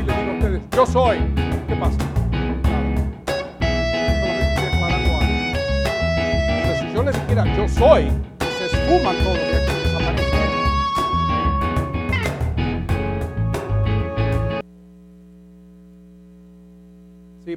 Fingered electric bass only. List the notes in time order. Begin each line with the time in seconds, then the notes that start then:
0.09 C#2
0.41 C#2
0.73 muted fingered electric bass stroke
0.88 E2
1.20 C#2
1.37 C#3
1.68 C#3
1.85 C#2
2.16 A#1
2.33 B1
2.49 C2
2.64 C#2
3.61 B1
4.08 C#2
4.41 C#2
4.73 E2
4.89 B1
5.05 C2
5.21 C#2
5.69 C#2
5.85 muted fingered electric bass stroke
6.02 E2
6.33 C#2
6.49 muted fingered electric bass stroke
6.64 C#3
6.97 F#2
7.29 G#2
7.45 B1
7.61 C2
7.77 C#2
8.72 B1
9.20 C#2
9.53 C#2
9.85 E2
10.00 B1
10.18 C2
10.33 C#2
10.65 C#2
10.97 muted fingered electric bass stroke
11.13 E2
11.45 C#2
11.77 C#3
12.09 F#2
12.40 D#1
12.56 E1
12.73 F1
12.89 F#1
13.37 A1
13.53 muted fingered electric bass stroke
13.69 G#1
14.17 A1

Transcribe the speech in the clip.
y les diga a ustedes, yo soy. ¿Qué pasa? Nada. Solamente estoy declarando algo. Pero si yo les dijera, yo soy, y se esfuman todos de aquí, desaparecen, Sí,